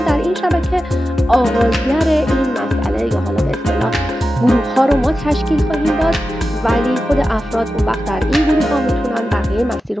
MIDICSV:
0, 0, Header, 1, 6, 480
1, 0, Start_track
1, 0, Tempo, 550459
1, 72, Time_signature, 4, 2, 24, 8
1, 8542, End_track
2, 0, Start_track
2, 0, Title_t, "Grand piano"
2, 0, Program_c, 0, 0
2, 0, Control_c, 0, 64, 127
2, 0, Note_on_c, 0, 56, 92
2, 0, Note_on_c, 0, 61, 80
2, 0, Note_on_c, 0, 63, 86
2, 0, Note_on_c, 0, 65, 87
2, 0, Note_on_c, 0, 72, 101
2, 0, Note_on_c, 0, 84, 76
2, 597, Note_off_c, 0, 56, 0
2, 602, Note_off_c, 0, 61, 0
2, 606, Note_off_c, 0, 63, 0
2, 610, Note_off_c, 0, 65, 0
2, 614, Note_off_c, 0, 72, 0
2, 1258, Note_on_c, 0, 56, 96
2, 1266, Note_on_c, 0, 61, 86
2, 1275, Note_on_c, 0, 63, 85
2, 1283, Note_on_c, 0, 65, 85
2, 1292, Note_on_c, 0, 70, 81
2, 1344, Note_off_c, 0, 70, 0
2, 1349, Note_on_c, 0, 72, 102
2, 1850, Note_off_c, 0, 56, 0
2, 1854, Note_off_c, 0, 61, 0
2, 1859, Note_off_c, 0, 63, 0
2, 1863, Note_off_c, 0, 65, 0
2, 1896, Note_off_c, 0, 72, 0
2, 1979, Note_on_c, 0, 56, 93
2, 1987, Note_on_c, 0, 61, 83
2, 1996, Note_on_c, 0, 63, 84
2, 2005, Note_on_c, 0, 65, 84
2, 2013, Note_on_c, 0, 72, 104
2, 2758, Note_off_c, 0, 56, 0
2, 2762, Note_off_c, 0, 61, 0
2, 2766, Note_off_c, 0, 63, 0
2, 2771, Note_off_c, 0, 65, 0
2, 2775, Note_off_c, 0, 72, 0
2, 3179, Note_on_c, 0, 56, 90
2, 3187, Note_on_c, 0, 61, 83
2, 3195, Note_on_c, 0, 63, 83
2, 3196, Note_on_c, 0, 77, 79
2, 3204, Note_on_c, 0, 65, 86
2, 3213, Note_on_c, 0, 72, 100
2, 3417, Note_off_c, 0, 77, 0
2, 3435, Note_on_c, 0, 80, 75
2, 3657, Note_off_c, 0, 80, 0
2, 3676, Note_on_c, 0, 82, 72
2, 3771, Note_off_c, 0, 56, 0
2, 3775, Note_off_c, 0, 61, 0
2, 3779, Note_off_c, 0, 63, 0
2, 3783, Note_off_c, 0, 65, 0
2, 3788, Note_off_c, 0, 72, 0
2, 3897, Note_off_c, 0, 82, 0
2, 3899, Note_on_c, 0, 56, 90
2, 3907, Note_on_c, 0, 63, 86
2, 3915, Note_on_c, 0, 65, 84
2, 3923, Control_c, 0, 64, 0
2, 3924, Note_on_c, 0, 67, 82
2, 3928, Note_off_c, 0, 84, 0
2, 3933, Note_on_c, 0, 72, 101
2, 4071, Control_c, 0, 64, 127
2, 4678, Note_off_c, 0, 56, 0
2, 4682, Note_off_c, 0, 63, 0
2, 4686, Note_off_c, 0, 65, 0
2, 4691, Note_off_c, 0, 67, 0
2, 4695, Note_off_c, 0, 72, 0
2, 5098, Note_on_c, 0, 56, 87
2, 5107, Note_on_c, 0, 63, 81
2, 5116, Note_on_c, 0, 65, 84
2, 5124, Note_on_c, 0, 67, 86
2, 5133, Note_on_c, 0, 72, 96
2, 5690, Note_off_c, 0, 56, 0
2, 5695, Note_off_c, 0, 63, 0
2, 5699, Note_off_c, 0, 65, 0
2, 5703, Note_off_c, 0, 67, 0
2, 5708, Note_off_c, 0, 72, 0
2, 5818, Note_on_c, 0, 55, 73
2, 5826, Note_on_c, 0, 63, 86
2, 5835, Note_on_c, 0, 65, 84
2, 5844, Note_on_c, 0, 67, 85
2, 5852, Note_on_c, 0, 72, 101
2, 5874, Note_on_c, 0, 56, 89
2, 5887, Note_off_c, 0, 55, 0
2, 6602, Note_off_c, 0, 63, 0
2, 6606, Note_off_c, 0, 65, 0
2, 6610, Note_off_c, 0, 67, 0
2, 6614, Note_off_c, 0, 72, 0
2, 6626, Note_off_c, 0, 56, 0
2, 7036, Note_on_c, 0, 80, 70
2, 7262, Note_off_c, 0, 80, 0
2, 7276, Note_on_c, 0, 77, 76
2, 7399, Note_off_c, 0, 77, 0
2, 7408, Note_on_c, 0, 75, 70
2, 7499, Note_on_c, 0, 56, 92
2, 7507, Note_on_c, 0, 61, 84
2, 7516, Note_on_c, 0, 63, 82
2, 7523, Control_c, 0, 64, 0
2, 7524, Note_on_c, 0, 65, 86
2, 7533, Note_on_c, 0, 70, 81
2, 7584, Note_off_c, 0, 70, 0
2, 7590, Note_on_c, 0, 72, 98
2, 7634, Note_off_c, 0, 75, 0
2, 7679, Control_c, 0, 64, 127
2, 8278, Note_off_c, 0, 56, 0
2, 8282, Note_off_c, 0, 61, 0
2, 8286, Note_off_c, 0, 63, 0
2, 8290, Note_off_c, 0, 65, 0
2, 8323, Note_off_c, 0, 72, 0
2, 8542, End_track
3, 0, Start_track
3, 0, Title_t, "Marimba"
3, 0, Program_c, 1, 12
3, 68, Note_on_c, 1, 61, 96
3, 71, Note_on_c, 1, 65, 90
3, 74, Note_on_c, 1, 72, 108
3, 153, Note_off_c, 1, 61, 0
3, 154, Note_off_c, 1, 65, 0
3, 156, Note_off_c, 1, 72, 0
3, 440, Note_on_c, 1, 61, 83
3, 443, Note_on_c, 1, 65, 73
3, 445, Note_on_c, 1, 72, 88
3, 510, Note_off_c, 1, 61, 0
3, 511, Note_off_c, 1, 65, 0
3, 513, Note_off_c, 1, 72, 0
3, 788, Note_on_c, 1, 61, 77
3, 791, Note_on_c, 1, 65, 72
3, 793, Note_on_c, 1, 72, 85
3, 873, Note_off_c, 1, 61, 0
3, 875, Note_off_c, 1, 65, 0
3, 876, Note_off_c, 1, 72, 0
3, 1028, Note_on_c, 1, 61, 100
3, 1031, Note_on_c, 1, 65, 90
3, 1033, Note_on_c, 1, 72, 110
3, 1370, Note_off_c, 1, 61, 0
3, 1371, Note_off_c, 1, 65, 0
3, 1373, Note_off_c, 1, 72, 0
3, 1400, Note_on_c, 1, 61, 78
3, 1403, Note_on_c, 1, 65, 73
3, 1406, Note_on_c, 1, 72, 88
3, 1470, Note_off_c, 1, 61, 0
3, 1472, Note_off_c, 1, 65, 0
3, 1473, Note_off_c, 1, 72, 0
3, 1640, Note_on_c, 1, 61, 80
3, 1643, Note_on_c, 1, 65, 73
3, 1646, Note_on_c, 1, 72, 92
3, 1710, Note_off_c, 1, 61, 0
3, 1712, Note_off_c, 1, 65, 0
3, 1713, Note_off_c, 1, 72, 0
3, 1988, Note_on_c, 1, 61, 96
3, 1990, Note_on_c, 1, 65, 86
3, 1993, Note_on_c, 1, 72, 107
3, 2073, Note_off_c, 1, 61, 0
3, 2074, Note_off_c, 1, 65, 0
3, 2076, Note_off_c, 1, 72, 0
3, 2361, Note_on_c, 1, 61, 84
3, 2363, Note_on_c, 1, 65, 72
3, 2366, Note_on_c, 1, 72, 93
3, 2430, Note_off_c, 1, 61, 0
3, 2431, Note_off_c, 1, 65, 0
3, 2433, Note_off_c, 1, 72, 0
3, 2709, Note_on_c, 1, 61, 77
3, 2711, Note_on_c, 1, 65, 70
3, 2714, Note_on_c, 1, 72, 84
3, 2793, Note_off_c, 1, 61, 0
3, 2795, Note_off_c, 1, 65, 0
3, 2796, Note_off_c, 1, 72, 0
3, 2948, Note_on_c, 1, 61, 95
3, 2951, Note_on_c, 1, 65, 91
3, 2954, Note_on_c, 1, 72, 108
3, 3290, Note_off_c, 1, 61, 0
3, 3291, Note_off_c, 1, 65, 0
3, 3293, Note_off_c, 1, 72, 0
3, 3320, Note_on_c, 1, 61, 80
3, 3323, Note_on_c, 1, 65, 72
3, 3326, Note_on_c, 1, 72, 89
3, 3390, Note_off_c, 1, 61, 0
3, 3392, Note_off_c, 1, 65, 0
3, 3393, Note_off_c, 1, 72, 0
3, 3560, Note_on_c, 1, 61, 81
3, 3563, Note_on_c, 1, 65, 75
3, 3565, Note_on_c, 1, 72, 88
3, 3630, Note_off_c, 1, 61, 0
3, 3631, Note_off_c, 1, 65, 0
3, 3633, Note_off_c, 1, 72, 0
3, 3908, Note_on_c, 1, 63, 98
3, 3911, Note_on_c, 1, 67, 86
3, 3914, Note_on_c, 1, 68, 103
3, 3993, Note_off_c, 1, 63, 0
3, 3995, Note_off_c, 1, 67, 0
3, 3996, Note_off_c, 1, 68, 0
3, 4281, Note_on_c, 1, 63, 81
3, 4283, Note_on_c, 1, 67, 74
3, 4286, Note_on_c, 1, 68, 90
3, 4350, Note_off_c, 1, 63, 0
3, 4352, Note_off_c, 1, 67, 0
3, 4353, Note_off_c, 1, 68, 0
3, 4629, Note_on_c, 1, 63, 78
3, 4632, Note_on_c, 1, 67, 72
3, 4634, Note_on_c, 1, 68, 85
3, 4714, Note_off_c, 1, 63, 0
3, 4715, Note_off_c, 1, 67, 0
3, 4716, Note_off_c, 1, 68, 0
3, 4869, Note_on_c, 1, 63, 97
3, 4872, Note_on_c, 1, 67, 89
3, 4874, Note_on_c, 1, 68, 104
3, 5210, Note_off_c, 1, 63, 0
3, 5212, Note_off_c, 1, 67, 0
3, 5213, Note_off_c, 1, 68, 0
3, 5241, Note_on_c, 1, 63, 80
3, 5244, Note_on_c, 1, 67, 72
3, 5246, Note_on_c, 1, 68, 89
3, 5311, Note_off_c, 1, 63, 0
3, 5312, Note_off_c, 1, 67, 0
3, 5313, Note_off_c, 1, 68, 0
3, 5480, Note_on_c, 1, 63, 81
3, 5483, Note_on_c, 1, 67, 74
3, 5486, Note_on_c, 1, 68, 90
3, 5550, Note_off_c, 1, 63, 0
3, 5551, Note_off_c, 1, 67, 0
3, 5553, Note_off_c, 1, 68, 0
3, 5828, Note_on_c, 1, 63, 96
3, 5831, Note_on_c, 1, 67, 85
3, 5833, Note_on_c, 1, 68, 107
3, 5913, Note_off_c, 1, 63, 0
3, 5914, Note_off_c, 1, 67, 0
3, 5916, Note_off_c, 1, 68, 0
3, 6200, Note_on_c, 1, 63, 79
3, 6203, Note_on_c, 1, 67, 73
3, 6205, Note_on_c, 1, 68, 91
3, 6270, Note_off_c, 1, 63, 0
3, 6271, Note_off_c, 1, 67, 0
3, 6273, Note_off_c, 1, 68, 0
3, 6548, Note_on_c, 1, 63, 78
3, 6551, Note_on_c, 1, 67, 74
3, 6553, Note_on_c, 1, 68, 85
3, 6633, Note_off_c, 1, 63, 0
3, 6634, Note_off_c, 1, 67, 0
3, 6635, Note_off_c, 1, 68, 0
3, 6788, Note_on_c, 1, 63, 98
3, 6791, Note_on_c, 1, 67, 87
3, 6793, Note_on_c, 1, 68, 112
3, 7130, Note_off_c, 1, 63, 0
3, 7131, Note_off_c, 1, 67, 0
3, 7133, Note_off_c, 1, 68, 0
3, 7160, Note_on_c, 1, 63, 80
3, 7163, Note_on_c, 1, 67, 73
3, 7165, Note_on_c, 1, 68, 90
3, 7230, Note_off_c, 1, 63, 0
3, 7231, Note_off_c, 1, 67, 0
3, 7233, Note_off_c, 1, 68, 0
3, 7399, Note_on_c, 1, 63, 80
3, 7402, Note_on_c, 1, 67, 73
3, 7404, Note_on_c, 1, 68, 85
3, 7469, Note_off_c, 1, 63, 0
3, 7471, Note_off_c, 1, 67, 0
3, 7472, Note_off_c, 1, 68, 0
3, 7748, Note_on_c, 1, 61, 92
3, 7750, Note_on_c, 1, 65, 86
3, 7753, Note_on_c, 1, 72, 103
3, 7833, Note_off_c, 1, 61, 0
3, 7834, Note_off_c, 1, 65, 0
3, 7836, Note_off_c, 1, 72, 0
3, 8120, Note_on_c, 1, 61, 81
3, 8123, Note_on_c, 1, 65, 76
3, 8126, Note_on_c, 1, 72, 88
3, 8190, Note_off_c, 1, 61, 0
3, 8191, Note_off_c, 1, 65, 0
3, 8193, Note_off_c, 1, 72, 0
3, 8468, Note_on_c, 1, 61, 79
3, 8471, Note_on_c, 1, 65, 70
3, 8473, Note_on_c, 1, 72, 89
3, 8542, Note_off_c, 1, 61, 0
3, 8542, Note_off_c, 1, 65, 0
3, 8542, Note_off_c, 1, 72, 0
3, 8542, End_track
4, 0, Start_track
4, 0, Title_t, "Analog synth pad"
4, 0, Program_c, 2, 89
4, 0, Note_on_c, 2, 56, 74
4, 0, Note_on_c, 2, 61, 82
4, 0, Note_on_c, 2, 65, 87
4, 0, Note_on_c, 2, 72, 71
4, 3876, Note_off_c, 2, 56, 0
4, 3876, Note_off_c, 2, 65, 0
4, 3876, Note_off_c, 2, 72, 0
4, 3877, Note_off_c, 2, 61, 0
4, 3911, Note_on_c, 2, 53, 81
4, 3911, Note_on_c, 2, 63, 73
4, 3911, Note_on_c, 2, 79, 74
4, 3912, Note_on_c, 2, 56, 89
4, 7476, Note_off_c, 2, 53, 0
4, 7476, Note_off_c, 2, 63, 0
4, 7476, Note_off_c, 2, 79, 0
4, 7477, Note_off_c, 2, 56, 0
4, 7510, Note_on_c, 2, 61, 80
4, 7511, Note_on_c, 2, 56, 75
4, 7511, Note_on_c, 2, 65, 88
4, 7511, Note_on_c, 2, 72, 76
4, 8542, Note_off_c, 2, 56, 0
4, 8542, Note_off_c, 2, 61, 0
4, 8542, Note_off_c, 2, 65, 0
4, 8542, Note_off_c, 2, 72, 0
4, 8542, End_track
5, 0, Start_track
5, 0, Title_t, "Log drum bass"
5, 0, Program_c, 3, 39
5, 443, Note_on_c, 3, 37, 100
5, 775, Note_off_c, 3, 37, 0
5, 791, Note_on_c, 3, 39, 98
5, 1020, Note_off_c, 3, 39, 0
5, 1029, Note_on_c, 3, 37, 93
5, 1384, Note_off_c, 3, 37, 0
5, 1403, Note_on_c, 3, 36, 93
5, 1735, Note_off_c, 3, 36, 0
5, 1752, Note_on_c, 3, 37, 96
5, 1980, Note_off_c, 3, 37, 0
5, 2363, Note_on_c, 3, 37, 99
5, 2695, Note_off_c, 3, 37, 0
5, 2711, Note_on_c, 3, 41, 93
5, 2940, Note_off_c, 3, 41, 0
5, 2949, Note_on_c, 3, 49, 98
5, 3076, Note_off_c, 3, 49, 0
5, 3192, Note_on_c, 3, 37, 97
5, 3317, Note_off_c, 3, 37, 0
5, 3432, Note_on_c, 3, 41, 93
5, 3558, Note_off_c, 3, 41, 0
5, 3671, Note_on_c, 3, 37, 98
5, 3797, Note_off_c, 3, 37, 0
5, 4284, Note_on_c, 3, 29, 106
5, 4615, Note_off_c, 3, 29, 0
5, 4631, Note_on_c, 3, 34, 92
5, 4860, Note_off_c, 3, 34, 0
5, 4869, Note_on_c, 3, 32, 94
5, 5224, Note_off_c, 3, 32, 0
5, 5243, Note_on_c, 3, 29, 90
5, 5575, Note_off_c, 3, 29, 0
5, 5591, Note_on_c, 3, 32, 97
5, 5820, Note_off_c, 3, 32, 0
5, 6203, Note_on_c, 3, 29, 105
5, 6550, Note_on_c, 3, 36, 95
5, 6564, Note_off_c, 3, 29, 0
5, 6779, Note_off_c, 3, 36, 0
5, 6788, Note_on_c, 3, 32, 94
5, 7144, Note_off_c, 3, 32, 0
5, 7163, Note_on_c, 3, 32, 93
5, 7511, Note_on_c, 3, 37, 105
5, 7524, Note_off_c, 3, 32, 0
5, 7739, Note_off_c, 3, 37, 0
5, 8122, Note_on_c, 3, 37, 101
5, 8471, Note_on_c, 3, 39, 105
5, 8484, Note_off_c, 3, 37, 0
5, 8542, Note_off_c, 3, 39, 0
5, 8542, End_track
6, 0, Start_track
6, 0, Title_t, "Drums"
6, 71, Note_on_c, 9, 36, 119
6, 72, Note_on_c, 9, 82, 88
6, 159, Note_off_c, 9, 36, 0
6, 159, Note_off_c, 9, 82, 0
6, 206, Note_on_c, 9, 82, 56
6, 294, Note_off_c, 9, 82, 0
6, 312, Note_on_c, 9, 37, 88
6, 315, Note_on_c, 9, 82, 105
6, 400, Note_off_c, 9, 37, 0
6, 402, Note_off_c, 9, 82, 0
6, 439, Note_on_c, 9, 82, 61
6, 445, Note_on_c, 9, 37, 96
6, 526, Note_off_c, 9, 82, 0
6, 532, Note_off_c, 9, 37, 0
6, 553, Note_on_c, 9, 82, 83
6, 554, Note_on_c, 9, 36, 97
6, 640, Note_off_c, 9, 82, 0
6, 641, Note_off_c, 9, 36, 0
6, 682, Note_on_c, 9, 82, 58
6, 769, Note_off_c, 9, 82, 0
6, 794, Note_on_c, 9, 82, 104
6, 881, Note_off_c, 9, 82, 0
6, 922, Note_on_c, 9, 82, 56
6, 1009, Note_off_c, 9, 82, 0
6, 1029, Note_on_c, 9, 36, 117
6, 1034, Note_on_c, 9, 82, 78
6, 1116, Note_off_c, 9, 36, 0
6, 1121, Note_off_c, 9, 82, 0
6, 1163, Note_on_c, 9, 37, 106
6, 1163, Note_on_c, 9, 82, 50
6, 1250, Note_off_c, 9, 37, 0
6, 1250, Note_off_c, 9, 82, 0
6, 1273, Note_on_c, 9, 82, 109
6, 1361, Note_off_c, 9, 82, 0
6, 1404, Note_on_c, 9, 82, 51
6, 1405, Note_on_c, 9, 37, 96
6, 1491, Note_off_c, 9, 82, 0
6, 1492, Note_off_c, 9, 37, 0
6, 1510, Note_on_c, 9, 82, 74
6, 1512, Note_on_c, 9, 36, 99
6, 1512, Note_on_c, 9, 39, 95
6, 1598, Note_off_c, 9, 82, 0
6, 1599, Note_off_c, 9, 39, 0
6, 1600, Note_off_c, 9, 36, 0
6, 1649, Note_on_c, 9, 82, 63
6, 1736, Note_off_c, 9, 82, 0
6, 1751, Note_on_c, 9, 37, 105
6, 1751, Note_on_c, 9, 46, 83
6, 1751, Note_on_c, 9, 82, 101
6, 1838, Note_off_c, 9, 37, 0
6, 1839, Note_off_c, 9, 46, 0
6, 1839, Note_off_c, 9, 82, 0
6, 1884, Note_on_c, 9, 82, 49
6, 1971, Note_off_c, 9, 82, 0
6, 1991, Note_on_c, 9, 36, 113
6, 1993, Note_on_c, 9, 82, 84
6, 2079, Note_off_c, 9, 36, 0
6, 2080, Note_off_c, 9, 82, 0
6, 2126, Note_on_c, 9, 82, 57
6, 2214, Note_off_c, 9, 82, 0
6, 2232, Note_on_c, 9, 37, 89
6, 2234, Note_on_c, 9, 82, 104
6, 2319, Note_off_c, 9, 37, 0
6, 2321, Note_off_c, 9, 82, 0
6, 2358, Note_on_c, 9, 82, 61
6, 2364, Note_on_c, 9, 37, 94
6, 2445, Note_off_c, 9, 82, 0
6, 2451, Note_off_c, 9, 37, 0
6, 2473, Note_on_c, 9, 82, 83
6, 2474, Note_on_c, 9, 36, 98
6, 2560, Note_off_c, 9, 82, 0
6, 2561, Note_off_c, 9, 36, 0
6, 2602, Note_on_c, 9, 82, 57
6, 2689, Note_off_c, 9, 82, 0
6, 2713, Note_on_c, 9, 82, 108
6, 2800, Note_off_c, 9, 82, 0
6, 2841, Note_on_c, 9, 82, 58
6, 2929, Note_off_c, 9, 82, 0
6, 2949, Note_on_c, 9, 36, 115
6, 2953, Note_on_c, 9, 82, 80
6, 3036, Note_off_c, 9, 36, 0
6, 3040, Note_off_c, 9, 82, 0
6, 3083, Note_on_c, 9, 37, 107
6, 3083, Note_on_c, 9, 82, 49
6, 3170, Note_off_c, 9, 37, 0
6, 3170, Note_off_c, 9, 82, 0
6, 3192, Note_on_c, 9, 82, 112
6, 3280, Note_off_c, 9, 82, 0
6, 3322, Note_on_c, 9, 45, 67
6, 3324, Note_on_c, 9, 82, 48
6, 3325, Note_on_c, 9, 37, 93
6, 3409, Note_off_c, 9, 45, 0
6, 3411, Note_off_c, 9, 82, 0
6, 3412, Note_off_c, 9, 37, 0
6, 3431, Note_on_c, 9, 82, 76
6, 3432, Note_on_c, 9, 36, 95
6, 3432, Note_on_c, 9, 39, 95
6, 3518, Note_off_c, 9, 82, 0
6, 3520, Note_off_c, 9, 36, 0
6, 3520, Note_off_c, 9, 39, 0
6, 3566, Note_on_c, 9, 37, 85
6, 3569, Note_on_c, 9, 82, 59
6, 3653, Note_off_c, 9, 37, 0
6, 3656, Note_off_c, 9, 82, 0
6, 3672, Note_on_c, 9, 46, 80
6, 3672, Note_on_c, 9, 82, 106
6, 3759, Note_off_c, 9, 46, 0
6, 3759, Note_off_c, 9, 82, 0
6, 3804, Note_on_c, 9, 45, 89
6, 3804, Note_on_c, 9, 82, 49
6, 3891, Note_off_c, 9, 82, 0
6, 3892, Note_off_c, 9, 45, 0
6, 3912, Note_on_c, 9, 36, 116
6, 3913, Note_on_c, 9, 82, 86
6, 3999, Note_off_c, 9, 36, 0
6, 4000, Note_off_c, 9, 82, 0
6, 4047, Note_on_c, 9, 82, 55
6, 4134, Note_off_c, 9, 82, 0
6, 4152, Note_on_c, 9, 37, 87
6, 4155, Note_on_c, 9, 82, 101
6, 4240, Note_off_c, 9, 37, 0
6, 4242, Note_off_c, 9, 82, 0
6, 4279, Note_on_c, 9, 82, 59
6, 4285, Note_on_c, 9, 37, 98
6, 4366, Note_off_c, 9, 82, 0
6, 4372, Note_off_c, 9, 37, 0
6, 4393, Note_on_c, 9, 82, 87
6, 4394, Note_on_c, 9, 36, 101
6, 4481, Note_off_c, 9, 36, 0
6, 4481, Note_off_c, 9, 82, 0
6, 4522, Note_on_c, 9, 82, 58
6, 4609, Note_off_c, 9, 82, 0
6, 4634, Note_on_c, 9, 82, 103
6, 4721, Note_off_c, 9, 82, 0
6, 4762, Note_on_c, 9, 82, 57
6, 4849, Note_off_c, 9, 82, 0
6, 4869, Note_on_c, 9, 36, 120
6, 4873, Note_on_c, 9, 82, 78
6, 4956, Note_off_c, 9, 36, 0
6, 4960, Note_off_c, 9, 82, 0
6, 5003, Note_on_c, 9, 37, 100
6, 5003, Note_on_c, 9, 82, 52
6, 5090, Note_off_c, 9, 37, 0
6, 5090, Note_off_c, 9, 82, 0
6, 5113, Note_on_c, 9, 82, 108
6, 5200, Note_off_c, 9, 82, 0
6, 5243, Note_on_c, 9, 82, 51
6, 5245, Note_on_c, 9, 37, 91
6, 5331, Note_off_c, 9, 82, 0
6, 5332, Note_off_c, 9, 37, 0
6, 5350, Note_on_c, 9, 82, 74
6, 5351, Note_on_c, 9, 39, 96
6, 5352, Note_on_c, 9, 36, 99
6, 5437, Note_off_c, 9, 82, 0
6, 5438, Note_off_c, 9, 39, 0
6, 5439, Note_off_c, 9, 36, 0
6, 5488, Note_on_c, 9, 82, 63
6, 5575, Note_off_c, 9, 82, 0
6, 5590, Note_on_c, 9, 37, 104
6, 5591, Note_on_c, 9, 46, 85
6, 5591, Note_on_c, 9, 82, 105
6, 5678, Note_off_c, 9, 37, 0
6, 5678, Note_off_c, 9, 46, 0
6, 5678, Note_off_c, 9, 82, 0
6, 5723, Note_on_c, 9, 82, 50
6, 5810, Note_off_c, 9, 82, 0
6, 5831, Note_on_c, 9, 36, 118
6, 5832, Note_on_c, 9, 82, 83
6, 5918, Note_off_c, 9, 36, 0
6, 5919, Note_off_c, 9, 82, 0
6, 5966, Note_on_c, 9, 82, 55
6, 6053, Note_off_c, 9, 82, 0
6, 6072, Note_on_c, 9, 37, 89
6, 6074, Note_on_c, 9, 82, 102
6, 6159, Note_off_c, 9, 37, 0
6, 6161, Note_off_c, 9, 82, 0
6, 6198, Note_on_c, 9, 82, 60
6, 6285, Note_off_c, 9, 82, 0
6, 6313, Note_on_c, 9, 82, 82
6, 6314, Note_on_c, 9, 36, 96
6, 6400, Note_off_c, 9, 82, 0
6, 6401, Note_off_c, 9, 36, 0
6, 6441, Note_on_c, 9, 82, 56
6, 6528, Note_off_c, 9, 82, 0
6, 6553, Note_on_c, 9, 82, 104
6, 6640, Note_off_c, 9, 82, 0
6, 6681, Note_on_c, 9, 82, 54
6, 6768, Note_off_c, 9, 82, 0
6, 6788, Note_on_c, 9, 36, 115
6, 6793, Note_on_c, 9, 82, 79
6, 6876, Note_off_c, 9, 36, 0
6, 6880, Note_off_c, 9, 82, 0
6, 6921, Note_on_c, 9, 37, 103
6, 6922, Note_on_c, 9, 82, 50
6, 7009, Note_off_c, 9, 37, 0
6, 7009, Note_off_c, 9, 82, 0
6, 7032, Note_on_c, 9, 82, 114
6, 7119, Note_off_c, 9, 82, 0
6, 7163, Note_on_c, 9, 82, 49
6, 7164, Note_on_c, 9, 37, 93
6, 7250, Note_off_c, 9, 82, 0
6, 7251, Note_off_c, 9, 37, 0
6, 7269, Note_on_c, 9, 82, 75
6, 7271, Note_on_c, 9, 36, 94
6, 7271, Note_on_c, 9, 39, 98
6, 7356, Note_off_c, 9, 82, 0
6, 7358, Note_off_c, 9, 39, 0
6, 7359, Note_off_c, 9, 36, 0
6, 7405, Note_on_c, 9, 37, 86
6, 7408, Note_on_c, 9, 82, 64
6, 7492, Note_off_c, 9, 37, 0
6, 7495, Note_off_c, 9, 82, 0
6, 7510, Note_on_c, 9, 46, 85
6, 7510, Note_on_c, 9, 82, 104
6, 7597, Note_off_c, 9, 46, 0
6, 7597, Note_off_c, 9, 82, 0
6, 7643, Note_on_c, 9, 82, 50
6, 7730, Note_off_c, 9, 82, 0
6, 7751, Note_on_c, 9, 36, 115
6, 7752, Note_on_c, 9, 82, 83
6, 7838, Note_off_c, 9, 36, 0
6, 7839, Note_off_c, 9, 82, 0
6, 7886, Note_on_c, 9, 82, 53
6, 7973, Note_off_c, 9, 82, 0
6, 7992, Note_on_c, 9, 37, 87
6, 7994, Note_on_c, 9, 82, 101
6, 8079, Note_off_c, 9, 37, 0
6, 8081, Note_off_c, 9, 82, 0
6, 8118, Note_on_c, 9, 82, 62
6, 8124, Note_on_c, 9, 37, 100
6, 8206, Note_off_c, 9, 82, 0
6, 8212, Note_off_c, 9, 37, 0
6, 8233, Note_on_c, 9, 36, 104
6, 8233, Note_on_c, 9, 82, 83
6, 8320, Note_off_c, 9, 36, 0
6, 8320, Note_off_c, 9, 82, 0
6, 8361, Note_on_c, 9, 82, 55
6, 8448, Note_off_c, 9, 82, 0
6, 8473, Note_on_c, 9, 82, 110
6, 8542, Note_off_c, 9, 82, 0
6, 8542, End_track
0, 0, End_of_file